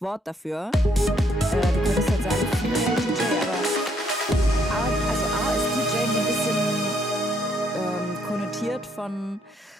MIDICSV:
0, 0, Header, 1, 9, 480
1, 0, Start_track
1, 0, Key_signature, 5, "minor"
1, 0, Tempo, 447761
1, 790, Time_signature, 4, 2, 24, 8
1, 10230, End_track
2, 0, Start_track
2, 0, Title_t, "Supersaw synth"
2, 0, Program_c, 0, 81
2, 790, Note_on_c, 0, 75, 94
2, 893, Note_off_c, 0, 75, 0
2, 910, Note_on_c, 0, 68, 65
2, 1013, Note_off_c, 0, 68, 0
2, 1030, Note_on_c, 0, 68, 63
2, 1133, Note_off_c, 0, 68, 0
2, 1150, Note_on_c, 0, 75, 90
2, 1253, Note_off_c, 0, 75, 0
2, 1270, Note_on_c, 0, 68, 60
2, 1373, Note_off_c, 0, 68, 0
2, 1391, Note_on_c, 0, 68, 61
2, 1493, Note_off_c, 0, 68, 0
2, 1509, Note_on_c, 0, 76, 92
2, 1612, Note_off_c, 0, 76, 0
2, 1631, Note_on_c, 0, 68, 63
2, 1733, Note_off_c, 0, 68, 0
2, 1749, Note_on_c, 0, 73, 97
2, 1853, Note_off_c, 0, 73, 0
2, 1870, Note_on_c, 0, 68, 65
2, 1973, Note_off_c, 0, 68, 0
2, 1991, Note_on_c, 0, 68, 64
2, 2093, Note_off_c, 0, 68, 0
2, 2111, Note_on_c, 0, 71, 89
2, 2213, Note_off_c, 0, 71, 0
2, 2231, Note_on_c, 0, 68, 64
2, 2333, Note_off_c, 0, 68, 0
2, 2351, Note_on_c, 0, 68, 64
2, 2453, Note_off_c, 0, 68, 0
2, 2471, Note_on_c, 0, 71, 90
2, 2573, Note_off_c, 0, 71, 0
2, 2590, Note_on_c, 0, 68, 64
2, 2693, Note_off_c, 0, 68, 0
2, 2710, Note_on_c, 0, 78, 93
2, 2813, Note_off_c, 0, 78, 0
2, 2831, Note_on_c, 0, 71, 66
2, 2933, Note_off_c, 0, 71, 0
2, 2951, Note_on_c, 0, 71, 67
2, 3053, Note_off_c, 0, 71, 0
2, 3070, Note_on_c, 0, 78, 90
2, 3173, Note_off_c, 0, 78, 0
2, 3190, Note_on_c, 0, 71, 64
2, 3293, Note_off_c, 0, 71, 0
2, 3310, Note_on_c, 0, 71, 61
2, 3413, Note_off_c, 0, 71, 0
2, 3431, Note_on_c, 0, 80, 90
2, 3533, Note_off_c, 0, 80, 0
2, 3550, Note_on_c, 0, 71, 66
2, 3653, Note_off_c, 0, 71, 0
2, 3670, Note_on_c, 0, 76, 94
2, 3773, Note_off_c, 0, 76, 0
2, 3790, Note_on_c, 0, 68, 64
2, 3893, Note_off_c, 0, 68, 0
2, 3911, Note_on_c, 0, 68, 63
2, 4013, Note_off_c, 0, 68, 0
2, 4030, Note_on_c, 0, 75, 90
2, 4133, Note_off_c, 0, 75, 0
2, 4149, Note_on_c, 0, 68, 65
2, 4252, Note_off_c, 0, 68, 0
2, 4270, Note_on_c, 0, 68, 66
2, 4373, Note_off_c, 0, 68, 0
2, 4390, Note_on_c, 0, 75, 90
2, 4493, Note_off_c, 0, 75, 0
2, 4509, Note_on_c, 0, 68, 64
2, 4612, Note_off_c, 0, 68, 0
2, 4629, Note_on_c, 0, 75, 102
2, 9285, Note_off_c, 0, 75, 0
2, 10230, End_track
3, 0, Start_track
3, 0, Title_t, "Synth pluck"
3, 0, Program_c, 1, 84
3, 790, Note_on_c, 1, 75, 97
3, 893, Note_off_c, 1, 75, 0
3, 910, Note_on_c, 1, 68, 63
3, 1013, Note_off_c, 1, 68, 0
3, 1031, Note_on_c, 1, 68, 62
3, 1133, Note_off_c, 1, 68, 0
3, 1150, Note_on_c, 1, 75, 95
3, 1253, Note_off_c, 1, 75, 0
3, 1270, Note_on_c, 1, 68, 62
3, 1373, Note_off_c, 1, 68, 0
3, 1390, Note_on_c, 1, 68, 64
3, 1493, Note_off_c, 1, 68, 0
3, 1510, Note_on_c, 1, 76, 90
3, 1613, Note_off_c, 1, 76, 0
3, 1630, Note_on_c, 1, 68, 63
3, 1733, Note_off_c, 1, 68, 0
3, 1750, Note_on_c, 1, 73, 90
3, 1853, Note_off_c, 1, 73, 0
3, 1870, Note_on_c, 1, 68, 64
3, 1973, Note_off_c, 1, 68, 0
3, 1990, Note_on_c, 1, 68, 61
3, 2093, Note_off_c, 1, 68, 0
3, 2110, Note_on_c, 1, 71, 90
3, 2213, Note_off_c, 1, 71, 0
3, 2230, Note_on_c, 1, 68, 65
3, 2333, Note_off_c, 1, 68, 0
3, 2350, Note_on_c, 1, 68, 64
3, 2453, Note_off_c, 1, 68, 0
3, 2471, Note_on_c, 1, 71, 84
3, 2573, Note_off_c, 1, 71, 0
3, 2592, Note_on_c, 1, 68, 67
3, 2694, Note_off_c, 1, 68, 0
3, 2711, Note_on_c, 1, 78, 95
3, 2813, Note_off_c, 1, 78, 0
3, 2830, Note_on_c, 1, 71, 63
3, 2933, Note_off_c, 1, 71, 0
3, 2951, Note_on_c, 1, 71, 67
3, 3053, Note_off_c, 1, 71, 0
3, 3071, Note_on_c, 1, 78, 100
3, 3173, Note_off_c, 1, 78, 0
3, 3190, Note_on_c, 1, 71, 64
3, 3293, Note_off_c, 1, 71, 0
3, 3310, Note_on_c, 1, 71, 65
3, 3413, Note_off_c, 1, 71, 0
3, 3430, Note_on_c, 1, 80, 92
3, 3533, Note_off_c, 1, 80, 0
3, 3551, Note_on_c, 1, 71, 67
3, 3653, Note_off_c, 1, 71, 0
3, 3671, Note_on_c, 1, 76, 94
3, 3773, Note_off_c, 1, 76, 0
3, 3789, Note_on_c, 1, 68, 66
3, 3892, Note_off_c, 1, 68, 0
3, 3910, Note_on_c, 1, 68, 65
3, 4013, Note_off_c, 1, 68, 0
3, 4031, Note_on_c, 1, 75, 92
3, 4133, Note_off_c, 1, 75, 0
3, 4151, Note_on_c, 1, 68, 69
3, 4253, Note_off_c, 1, 68, 0
3, 4271, Note_on_c, 1, 68, 66
3, 4373, Note_off_c, 1, 68, 0
3, 4391, Note_on_c, 1, 75, 89
3, 4493, Note_off_c, 1, 75, 0
3, 4511, Note_on_c, 1, 68, 67
3, 4613, Note_off_c, 1, 68, 0
3, 4631, Note_on_c, 1, 75, 93
3, 9551, Note_off_c, 1, 75, 0
3, 10230, End_track
4, 0, Start_track
4, 0, Title_t, "Synth arpeggio sound"
4, 0, Program_c, 2, 84
4, 790, Note_on_c, 2, 56, 89
4, 824, Note_off_c, 2, 56, 0
4, 910, Note_on_c, 2, 56, 72
4, 966, Note_off_c, 2, 56, 0
4, 1030, Note_on_c, 2, 59, 74
4, 1086, Note_off_c, 2, 59, 0
4, 1150, Note_on_c, 2, 56, 95
4, 1206, Note_off_c, 2, 56, 0
4, 1270, Note_on_c, 2, 56, 83
4, 1354, Note_off_c, 2, 56, 0
4, 1389, Note_on_c, 2, 59, 72
4, 1473, Note_off_c, 2, 59, 0
4, 1510, Note_on_c, 2, 44, 96
4, 1544, Note_off_c, 2, 44, 0
4, 1630, Note_on_c, 2, 59, 76
4, 1686, Note_off_c, 2, 59, 0
4, 1750, Note_on_c, 2, 56, 94
4, 1783, Note_off_c, 2, 56, 0
4, 1870, Note_on_c, 2, 56, 79
4, 1926, Note_off_c, 2, 56, 0
4, 1990, Note_on_c, 2, 59, 77
4, 2046, Note_off_c, 2, 59, 0
4, 2111, Note_on_c, 2, 56, 97
4, 2166, Note_off_c, 2, 56, 0
4, 2231, Note_on_c, 2, 56, 84
4, 2314, Note_off_c, 2, 56, 0
4, 2351, Note_on_c, 2, 59, 74
4, 2435, Note_off_c, 2, 59, 0
4, 2471, Note_on_c, 2, 44, 102
4, 2504, Note_off_c, 2, 44, 0
4, 2591, Note_on_c, 2, 59, 74
4, 2647, Note_off_c, 2, 59, 0
4, 2711, Note_on_c, 2, 59, 98
4, 2744, Note_off_c, 2, 59, 0
4, 2831, Note_on_c, 2, 59, 75
4, 2886, Note_off_c, 2, 59, 0
4, 2951, Note_on_c, 2, 63, 74
4, 3007, Note_off_c, 2, 63, 0
4, 3071, Note_on_c, 2, 59, 100
4, 3126, Note_off_c, 2, 59, 0
4, 3191, Note_on_c, 2, 59, 78
4, 3274, Note_off_c, 2, 59, 0
4, 3311, Note_on_c, 2, 63, 76
4, 3394, Note_off_c, 2, 63, 0
4, 3431, Note_on_c, 2, 47, 105
4, 3464, Note_off_c, 2, 47, 0
4, 3551, Note_on_c, 2, 63, 75
4, 3606, Note_off_c, 2, 63, 0
4, 3671, Note_on_c, 2, 61, 96
4, 3704, Note_off_c, 2, 61, 0
4, 3791, Note_on_c, 2, 61, 77
4, 3846, Note_off_c, 2, 61, 0
4, 3911, Note_on_c, 2, 64, 75
4, 3966, Note_off_c, 2, 64, 0
4, 4030, Note_on_c, 2, 61, 105
4, 4086, Note_off_c, 2, 61, 0
4, 4150, Note_on_c, 2, 61, 83
4, 4234, Note_off_c, 2, 61, 0
4, 4271, Note_on_c, 2, 64, 72
4, 4354, Note_off_c, 2, 64, 0
4, 4390, Note_on_c, 2, 49, 101
4, 4424, Note_off_c, 2, 49, 0
4, 4511, Note_on_c, 2, 64, 81
4, 4566, Note_off_c, 2, 64, 0
4, 4630, Note_on_c, 2, 56, 92
4, 4853, Note_off_c, 2, 56, 0
4, 10230, End_track
5, 0, Start_track
5, 0, Title_t, "Supersaw synth"
5, 0, Program_c, 3, 81
5, 790, Note_on_c, 3, 47, 74
5, 790, Note_on_c, 3, 51, 70
5, 790, Note_on_c, 3, 56, 74
5, 790, Note_on_c, 3, 63, 70
5, 790, Note_on_c, 3, 68, 83
5, 2691, Note_off_c, 3, 51, 0
5, 2691, Note_off_c, 3, 56, 0
5, 2691, Note_off_c, 3, 68, 0
5, 2711, Note_on_c, 3, 54, 71
5, 2711, Note_on_c, 3, 66, 83
5, 2712, Note_on_c, 3, 51, 69
5, 3642, Note_off_c, 3, 47, 0
5, 3661, Note_off_c, 3, 54, 0
5, 3661, Note_off_c, 3, 66, 0
5, 3662, Note_off_c, 3, 51, 0
5, 3671, Note_on_c, 3, 49, 75
5, 3671, Note_on_c, 3, 52, 72
5, 3671, Note_on_c, 3, 56, 71
5, 3671, Note_on_c, 3, 64, 87
5, 4592, Note_off_c, 3, 63, 0
5, 4621, Note_off_c, 3, 49, 0
5, 4621, Note_off_c, 3, 52, 0
5, 4621, Note_off_c, 3, 56, 0
5, 4621, Note_off_c, 3, 64, 0
5, 4632, Note_on_c, 3, 47, 76
5, 4632, Note_on_c, 3, 51, 73
5, 4632, Note_on_c, 3, 56, 75
5, 4632, Note_on_c, 3, 63, 69
5, 4632, Note_on_c, 3, 68, 91
5, 9286, Note_off_c, 3, 47, 0
5, 9286, Note_off_c, 3, 51, 0
5, 9286, Note_off_c, 3, 56, 0
5, 9286, Note_off_c, 3, 63, 0
5, 9286, Note_off_c, 3, 68, 0
5, 10230, End_track
6, 0, Start_track
6, 0, Title_t, "Analog synth bass"
6, 0, Program_c, 4, 38
6, 909, Note_on_c, 4, 32, 89
6, 999, Note_off_c, 4, 32, 0
6, 1030, Note_on_c, 4, 32, 94
6, 1119, Note_off_c, 4, 32, 0
6, 1150, Note_on_c, 4, 32, 92
6, 1239, Note_off_c, 4, 32, 0
6, 1390, Note_on_c, 4, 32, 84
6, 1480, Note_off_c, 4, 32, 0
6, 1509, Note_on_c, 4, 32, 94
6, 1599, Note_off_c, 4, 32, 0
6, 1630, Note_on_c, 4, 32, 93
6, 1719, Note_off_c, 4, 32, 0
6, 1870, Note_on_c, 4, 32, 84
6, 1960, Note_off_c, 4, 32, 0
6, 1989, Note_on_c, 4, 32, 99
6, 2079, Note_off_c, 4, 32, 0
6, 2110, Note_on_c, 4, 32, 98
6, 2199, Note_off_c, 4, 32, 0
6, 2350, Note_on_c, 4, 32, 83
6, 2440, Note_off_c, 4, 32, 0
6, 2470, Note_on_c, 4, 32, 105
6, 2560, Note_off_c, 4, 32, 0
6, 2590, Note_on_c, 4, 32, 89
6, 2680, Note_off_c, 4, 32, 0
6, 2831, Note_on_c, 4, 35, 84
6, 2920, Note_off_c, 4, 35, 0
6, 2951, Note_on_c, 4, 35, 98
6, 3040, Note_off_c, 4, 35, 0
6, 3070, Note_on_c, 4, 35, 96
6, 3160, Note_off_c, 4, 35, 0
6, 3310, Note_on_c, 4, 35, 83
6, 3400, Note_off_c, 4, 35, 0
6, 3430, Note_on_c, 4, 35, 98
6, 3520, Note_off_c, 4, 35, 0
6, 3550, Note_on_c, 4, 35, 93
6, 3640, Note_off_c, 4, 35, 0
6, 3790, Note_on_c, 4, 37, 82
6, 3880, Note_off_c, 4, 37, 0
6, 3910, Note_on_c, 4, 37, 100
6, 4000, Note_off_c, 4, 37, 0
6, 4031, Note_on_c, 4, 37, 99
6, 4120, Note_off_c, 4, 37, 0
6, 4271, Note_on_c, 4, 37, 86
6, 4360, Note_off_c, 4, 37, 0
6, 4391, Note_on_c, 4, 37, 98
6, 4480, Note_off_c, 4, 37, 0
6, 4511, Note_on_c, 4, 37, 92
6, 4600, Note_off_c, 4, 37, 0
6, 4631, Note_on_c, 4, 32, 89
6, 6028, Note_off_c, 4, 32, 0
6, 10230, End_track
7, 0, Start_track
7, 0, Title_t, "Impact"
7, 0, Program_c, 5, 103
7, 4631, Note_on_c, 5, 60, 67
7, 9594, Note_off_c, 5, 60, 0
7, 10230, End_track
8, 0, Start_track
8, 0, Title_t, "Riser"
8, 0, Program_c, 6, 103
8, 790, Note_on_c, 6, 60, 77
8, 4630, Note_off_c, 6, 60, 0
8, 10230, End_track
9, 0, Start_track
9, 0, Title_t, "Drums"
9, 790, Note_on_c, 9, 36, 107
9, 790, Note_on_c, 9, 38, 44
9, 790, Note_on_c, 9, 42, 77
9, 897, Note_off_c, 9, 36, 0
9, 897, Note_off_c, 9, 38, 0
9, 897, Note_off_c, 9, 42, 0
9, 1030, Note_on_c, 9, 46, 100
9, 1137, Note_off_c, 9, 46, 0
9, 1150, Note_on_c, 9, 42, 52
9, 1257, Note_off_c, 9, 42, 0
9, 1270, Note_on_c, 9, 36, 113
9, 1270, Note_on_c, 9, 38, 50
9, 1270, Note_on_c, 9, 42, 78
9, 1377, Note_off_c, 9, 36, 0
9, 1377, Note_off_c, 9, 38, 0
9, 1377, Note_off_c, 9, 42, 0
9, 1391, Note_on_c, 9, 42, 38
9, 1498, Note_off_c, 9, 42, 0
9, 1510, Note_on_c, 9, 46, 101
9, 1617, Note_off_c, 9, 46, 0
9, 1630, Note_on_c, 9, 42, 53
9, 1737, Note_off_c, 9, 42, 0
9, 1750, Note_on_c, 9, 36, 107
9, 1750, Note_on_c, 9, 38, 54
9, 1750, Note_on_c, 9, 42, 76
9, 1857, Note_off_c, 9, 36, 0
9, 1857, Note_off_c, 9, 38, 0
9, 1857, Note_off_c, 9, 42, 0
9, 1870, Note_on_c, 9, 42, 36
9, 1977, Note_off_c, 9, 42, 0
9, 1990, Note_on_c, 9, 46, 108
9, 2097, Note_off_c, 9, 46, 0
9, 2110, Note_on_c, 9, 42, 52
9, 2218, Note_off_c, 9, 42, 0
9, 2230, Note_on_c, 9, 36, 121
9, 2230, Note_on_c, 9, 38, 61
9, 2230, Note_on_c, 9, 42, 79
9, 2337, Note_off_c, 9, 36, 0
9, 2337, Note_off_c, 9, 38, 0
9, 2337, Note_off_c, 9, 42, 0
9, 2470, Note_on_c, 9, 46, 104
9, 2577, Note_off_c, 9, 46, 0
9, 2590, Note_on_c, 9, 42, 52
9, 2698, Note_off_c, 9, 42, 0
9, 2710, Note_on_c, 9, 36, 121
9, 2711, Note_on_c, 9, 38, 67
9, 2711, Note_on_c, 9, 42, 72
9, 2818, Note_off_c, 9, 36, 0
9, 2818, Note_off_c, 9, 38, 0
9, 2818, Note_off_c, 9, 42, 0
9, 2950, Note_on_c, 9, 38, 81
9, 2950, Note_on_c, 9, 46, 114
9, 3057, Note_off_c, 9, 38, 0
9, 3057, Note_off_c, 9, 46, 0
9, 3070, Note_on_c, 9, 42, 54
9, 3177, Note_off_c, 9, 42, 0
9, 3190, Note_on_c, 9, 38, 77
9, 3190, Note_on_c, 9, 42, 81
9, 3191, Note_on_c, 9, 36, 119
9, 3297, Note_off_c, 9, 38, 0
9, 3297, Note_off_c, 9, 42, 0
9, 3298, Note_off_c, 9, 36, 0
9, 3310, Note_on_c, 9, 42, 38
9, 3417, Note_off_c, 9, 42, 0
9, 3430, Note_on_c, 9, 38, 89
9, 3430, Note_on_c, 9, 46, 113
9, 3537, Note_off_c, 9, 38, 0
9, 3537, Note_off_c, 9, 46, 0
9, 3550, Note_on_c, 9, 42, 53
9, 3657, Note_off_c, 9, 42, 0
9, 3669, Note_on_c, 9, 38, 90
9, 3669, Note_on_c, 9, 42, 80
9, 3671, Note_on_c, 9, 36, 124
9, 3777, Note_off_c, 9, 38, 0
9, 3777, Note_off_c, 9, 42, 0
9, 3778, Note_off_c, 9, 36, 0
9, 3790, Note_on_c, 9, 38, 81
9, 3790, Note_on_c, 9, 42, 37
9, 3897, Note_off_c, 9, 38, 0
9, 3897, Note_off_c, 9, 42, 0
9, 3909, Note_on_c, 9, 38, 98
9, 3909, Note_on_c, 9, 46, 116
9, 4017, Note_off_c, 9, 38, 0
9, 4017, Note_off_c, 9, 46, 0
9, 4030, Note_on_c, 9, 38, 83
9, 4137, Note_off_c, 9, 38, 0
9, 4151, Note_on_c, 9, 36, 127
9, 4151, Note_on_c, 9, 38, 104
9, 4151, Note_on_c, 9, 42, 78
9, 4258, Note_off_c, 9, 36, 0
9, 4258, Note_off_c, 9, 38, 0
9, 4258, Note_off_c, 9, 42, 0
9, 4270, Note_on_c, 9, 38, 92
9, 4378, Note_off_c, 9, 38, 0
9, 4390, Note_on_c, 9, 38, 104
9, 4390, Note_on_c, 9, 46, 116
9, 4497, Note_off_c, 9, 38, 0
9, 4497, Note_off_c, 9, 46, 0
9, 4511, Note_on_c, 9, 38, 99
9, 4511, Note_on_c, 9, 42, 53
9, 4618, Note_off_c, 9, 38, 0
9, 4618, Note_off_c, 9, 42, 0
9, 4631, Note_on_c, 9, 36, 116
9, 4631, Note_on_c, 9, 49, 82
9, 4738, Note_off_c, 9, 36, 0
9, 4738, Note_off_c, 9, 49, 0
9, 10230, End_track
0, 0, End_of_file